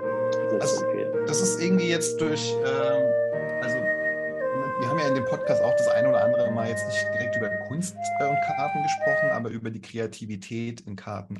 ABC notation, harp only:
X:1
M:3/4
L:1/8
Q:1/4=58
K:Eb
V:1 name="Harp"
[B,,B,EG]2 [B,,B,EG]2 [B,,B,FB]2 | [E,,B,GB]6 | [A,,A,Gc]6 |]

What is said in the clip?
sehr also, zu empfehlen. Das ist irgendwie jetzt durch, ähm, also wir haben ja in dem Podcast auch das eine oder andere Mal jetzt nicht direkt über Kunst äh, und Karten gesprochen, aber über die Kreativität in Karten.